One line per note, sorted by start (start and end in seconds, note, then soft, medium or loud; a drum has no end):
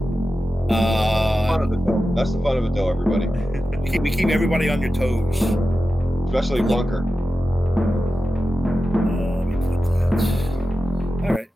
0.01 closed hi-hat soft
0.12 9.51 F1 medium
0.12 closed hi-hat medium
0.41 closed hi-hat soft
0.60 closed hi-hat soft
0.71 snare loud
0.71 closed hi-hat medium
1.00 closed hi-hat soft
1.18 closed hi-hat soft
1.29 closed hi-hat medium
1.77 closed hi-hat soft
1.88 snare loud
1.88 closed hi-hat medium
2.36 closed hi-hat soft
2.47 closed hi-hat medium
2.76 closed hi-hat soft
2.95 closed hi-hat soft
3.06 snare loud
3.06 closed hi-hat medium
3.35 closed hi-hat soft
3.54 closed hi-hat soft
3.65 closed hi-hat medium
3.94 snare soft
3.94 closed hi-hat medium
4.13 closed hi-hat soft
4.24 snare loud
4.24 closed hi-hat medium
4.72 closed hi-hat soft
4.74 closed hi-hat soft
4.78 closed hi-hat soft
4.79 closed hi-hat soft
4.81 closed hi-hat soft
4.83 closed hi-hat medium
5.12 closed hi-hat soft
5.30 closed hi-hat soft
5.41 snare loud
5.41 closed hi-hat medium
5.71 closed hi-hat soft
5.89 closed hi-hat soft
6.00 closed hi-hat medium
6.30 closed hi-hat medium
6.48 closed hi-hat soft
6.59 snare loud
6.59 closed hi-hat medium
7.07 closed hi-hat soft
7.18 closed hi-hat medium
7.66 closed hi-hat soft
7.77 snare loud
7.77 closed hi-hat medium
8.06 closed hi-hat soft
8.25 closed hi-hat soft
8.35 closed hi-hat medium
8.65 snare soft
8.65 closed hi-hat medium
8.84 closed hi-hat soft
8.91 snare loud
8.91 closed hi-hat soft
8.94 closed hi-hat medium
9.42 closed hi-hat medium
9.53 11.36 F1 medium
9.53 closed hi-hat medium
9.83 closed hi-hat soft
10.01 closed hi-hat medium
10.12 snare loud
10.12 closed hi-hat medium
10.41 closed hi-hat soft
10.60 closed hi-hat medium
10.71 closed hi-hat medium
11.00 closed hi-hat medium
11.19 closed hi-hat medium
11.30 snare loud
11.30 closed hi-hat medium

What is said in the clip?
That's the Uh fun of it though. That's the fun of it though, everybody, we keep, we keep everybody on your toes. especially Look- Bunker. Uh, let me put that. All right.